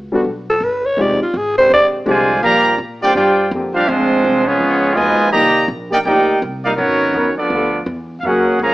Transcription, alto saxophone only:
0, 0, Header, 1, 2, 480
1, 0, Start_track
1, 0, Tempo, 362976
1, 1305, Time_signature, 4, 2, 24, 8
1, 11551, End_track
2, 0, Start_track
2, 0, Title_t, "Alto saxophone"
2, 0, Program_c, 0, 65
2, 660, Note_on_c, 0, 69, 106
2, 853, Note_on_c, 0, 71, 96
2, 873, Note_off_c, 0, 69, 0
2, 1134, Note_on_c, 0, 73, 98
2, 1153, Note_off_c, 0, 71, 0
2, 1342, Note_on_c, 0, 74, 107
2, 1362, Note_off_c, 0, 73, 0
2, 1617, Note_off_c, 0, 74, 0
2, 1625, Note_on_c, 0, 65, 85
2, 1817, Note_on_c, 0, 68, 99
2, 1837, Note_off_c, 0, 65, 0
2, 2081, Note_off_c, 0, 68, 0
2, 2088, Note_on_c, 0, 72, 121
2, 2253, Note_off_c, 0, 72, 0
2, 2299, Note_on_c, 0, 74, 108
2, 2470, Note_off_c, 0, 74, 0
2, 11551, End_track
0, 0, End_of_file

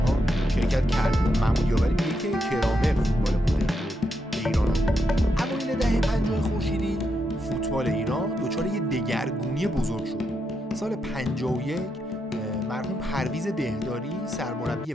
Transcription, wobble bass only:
0, 0, Header, 1, 2, 480
1, 0, Start_track
1, 0, Key_signature, -1, "minor"
1, 0, Tempo, 425532
1, 1279, Time_signature, 4, 2, 24, 8
1, 16755, End_track
2, 0, Start_track
2, 0, Title_t, "Wobble bass"
2, 0, Program_c, 0, 39
2, 0, Note_on_c, 0, 26, 99
2, 559, Note_on_c, 0, 29, 89
2, 576, Note_off_c, 0, 26, 0
2, 1039, Note_on_c, 0, 26, 97
2, 1056, Note_off_c, 0, 29, 0
2, 1263, Note_off_c, 0, 26, 0
2, 1279, Note_on_c, 0, 26, 96
2, 2227, Note_off_c, 0, 26, 0
2, 2958, Note_on_c, 0, 33, 94
2, 3183, Note_off_c, 0, 33, 0
2, 3200, Note_on_c, 0, 26, 95
2, 4147, Note_off_c, 0, 26, 0
2, 5119, Note_on_c, 0, 26, 98
2, 6066, Note_off_c, 0, 26, 0
2, 6558, Note_on_c, 0, 29, 85
2, 7026, Note_off_c, 0, 29, 0
2, 16755, End_track
0, 0, End_of_file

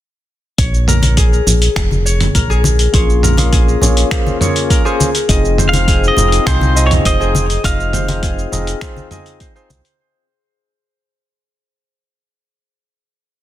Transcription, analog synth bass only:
0, 0, Header, 1, 2, 480
1, 0, Start_track
1, 0, Key_signature, -5, "minor"
1, 0, Tempo, 588235
1, 477, Time_signature, 4, 2, 24, 8
1, 10955, End_track
2, 0, Start_track
2, 0, Title_t, "Analog synth bass"
2, 0, Program_c, 0, 38
2, 477, Note_on_c, 0, 34, 96
2, 1149, Note_off_c, 0, 34, 0
2, 1197, Note_on_c, 0, 34, 87
2, 1378, Note_off_c, 0, 34, 0
2, 1438, Note_on_c, 0, 29, 78
2, 1870, Note_off_c, 0, 29, 0
2, 1918, Note_on_c, 0, 34, 89
2, 2350, Note_off_c, 0, 34, 0
2, 2397, Note_on_c, 0, 34, 100
2, 3070, Note_off_c, 0, 34, 0
2, 3120, Note_on_c, 0, 34, 87
2, 3299, Note_off_c, 0, 34, 0
2, 4317, Note_on_c, 0, 29, 101
2, 4990, Note_off_c, 0, 29, 0
2, 5038, Note_on_c, 0, 29, 88
2, 5218, Note_off_c, 0, 29, 0
2, 5276, Note_on_c, 0, 36, 75
2, 5709, Note_off_c, 0, 36, 0
2, 5755, Note_on_c, 0, 29, 93
2, 6189, Note_off_c, 0, 29, 0
2, 6235, Note_on_c, 0, 29, 98
2, 6909, Note_off_c, 0, 29, 0
2, 6957, Note_on_c, 0, 29, 83
2, 7138, Note_off_c, 0, 29, 0
2, 7917, Note_on_c, 0, 36, 100
2, 8009, Note_off_c, 0, 36, 0
2, 10955, End_track
0, 0, End_of_file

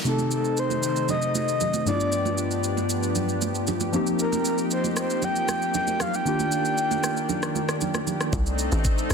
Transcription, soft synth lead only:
0, 0, Header, 1, 2, 480
1, 0, Start_track
1, 0, Tempo, 517241
1, 50, Time_signature, 4, 2, 24, 8
1, 8480, End_track
2, 0, Start_track
2, 0, Title_t, "Soft synth lead"
2, 0, Program_c, 0, 80
2, 68, Note_on_c, 0, 69, 89
2, 283, Note_off_c, 0, 69, 0
2, 309, Note_on_c, 0, 69, 89
2, 548, Note_on_c, 0, 72, 103
2, 562, Note_off_c, 0, 69, 0
2, 779, Note_off_c, 0, 72, 0
2, 786, Note_on_c, 0, 72, 98
2, 1002, Note_off_c, 0, 72, 0
2, 1024, Note_on_c, 0, 75, 105
2, 1241, Note_off_c, 0, 75, 0
2, 1263, Note_on_c, 0, 75, 106
2, 1703, Note_off_c, 0, 75, 0
2, 1745, Note_on_c, 0, 74, 101
2, 2420, Note_off_c, 0, 74, 0
2, 3903, Note_on_c, 0, 70, 93
2, 4120, Note_off_c, 0, 70, 0
2, 4143, Note_on_c, 0, 70, 91
2, 4248, Note_off_c, 0, 70, 0
2, 4383, Note_on_c, 0, 72, 100
2, 4488, Note_off_c, 0, 72, 0
2, 4623, Note_on_c, 0, 72, 98
2, 4862, Note_on_c, 0, 79, 115
2, 4876, Note_off_c, 0, 72, 0
2, 5336, Note_off_c, 0, 79, 0
2, 5341, Note_on_c, 0, 79, 109
2, 5581, Note_on_c, 0, 77, 97
2, 5595, Note_off_c, 0, 79, 0
2, 5709, Note_on_c, 0, 79, 107
2, 5723, Note_off_c, 0, 77, 0
2, 7142, Note_off_c, 0, 79, 0
2, 8480, End_track
0, 0, End_of_file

